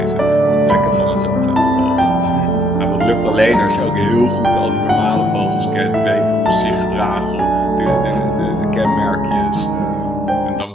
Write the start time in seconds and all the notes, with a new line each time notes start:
Already playing: D2 A2 F#3 A3 E5
0.19 D4 D5
0.47 A3
0.70 C2 B5
0.93 G2
1.15 G3
1.36 C4
1.56 E4 A5
1.78 C4
1.98 A#1 G5
2.24 F2
2.47 A3
2.75 D4
3.00 F4 F5
3.28 D4
3.53 G2 A#5
3.77 D3
4.01 G3
4.23 D4
4.45 F4 G5
4.69 D4
4.89 A2 F#5
5.14 E3
5.39 G3
5.67 A3
5.94 E4 E5
6.21 A3
6.46 B1 A5
6.70 F#2
6.93 F#3
7.16 A3
7.39 D4 G#5
7.64 A3
7.86 C#2 C#5
8.12 G#2
8.39 E3
8.61 G#3
8.85 C#4 A#5
9.08 G#3
9.31 G#2 G#5
9.55 D#3
9.80 G3
10.05 D4
10.28 C5 G5
10.56 D4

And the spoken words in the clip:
is het ontdekken van een zeldzame vogel. Mhm. Nou, dat lukt alleen als je ook heel goed al die normale vogels kent, weet hoe ze zich gedragen, de, de, de, de kenmerkjes. eh, en dan